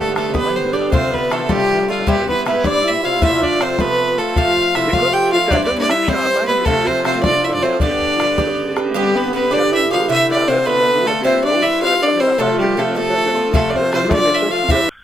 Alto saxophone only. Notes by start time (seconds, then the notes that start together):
Already playing: A3
0.17 A3
0.35 B3
0.73 D4
0.91 C4
1.11 B3
1.49 G3
2.07 G3
2.27 B3
2.46 B3
2.64 D4
2.84 E4
3.03 F4
3.21 E4
3.42 D4
3.60 C4
3.78 B3
4.18 A3
4.36 F4
4.76 E4
4.93 F4
5.13 G4
5.32 F4
5.51 D4
5.78 D4
5.90 E4
6.08 C4
6.46 B3
6.66 A3
6.86 C4
7.05 C4
7.23 D4
7.44 E4
7.53 D4
7.62 C4
7.80 D4
8.90 A3
8.94 G3
9.16 B3
9.34 B3
9.52 D4
9.72 E4
9.91 F4
10.02 F4
10.08 E4
10.48 C4
10.66 B3
11.06 A3
11.24 C4
11.44 D4
11.63 E4
11.82 F4
12.02 D4
12.20 C4
12.38 A3
12.59 G3
12.76 A3
12.96 A3
13.54 A3
13.74 C4
13.93 C4
14.04 E4
14.11 D4
14.50 F4
14.68 E4